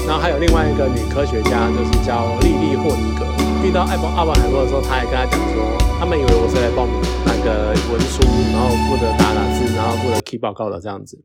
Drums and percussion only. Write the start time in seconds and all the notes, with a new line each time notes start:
0.00 closed hi-hat
0.48 kick, closed hi-hat
0.97 closed hi-hat
1.45 cross-stick, closed hi-hat
1.93 kick, closed hi-hat
2.41 kick, closed hi-hat
2.90 closed hi-hat
3.38 cross-stick, closed hi-hat
3.87 closed hi-hat
4.35 kick, closed hi-hat
4.83 closed hi-hat
5.32 cross-stick, closed hi-hat
5.80 kick, closed hi-hat
6.28 kick, snare
6.54 snare
7.02 snare
7.26 snare
7.75 snare
7.99 snare
8.22 kick, crash
8.71 closed hi-hat
9.19 snare, closed hi-hat
9.67 closed hi-hat
9.91 closed hi-hat
10.15 closed hi-hat